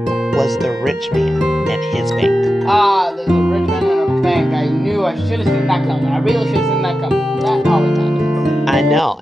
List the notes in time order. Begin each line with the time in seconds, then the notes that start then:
Already playing: A#2 A#4
0.06 C5
0.33 A#4
0.59 A#4, muted steel-string acoustic guitar stroke
0.87 A#4
1.12 D#2 G4
1.41 C5
1.65 A#4, muted steel-string acoustic guitar stroke
1.92 A#2
2.22 G4
2.46 F4
2.72 muted steel-string acoustic guitar stroke
3.27 F2 F4
3.68 A4
3.81 G4, muted steel-string acoustic guitar stroke
4.08 C3
4.23 F4
4.34 C3 D#3 A#3 D#4
4.90 muted steel-string acoustic guitar stroke
5.17 G2
5.45 C3 D#3 C4 D4
6.02 C4
6.28 A#4
6.55 A4
7.11 G4
7.37 C4 D4
7.64 D3 F3 A3 F4
8.19 A3
8.45 D#4
8.73 D4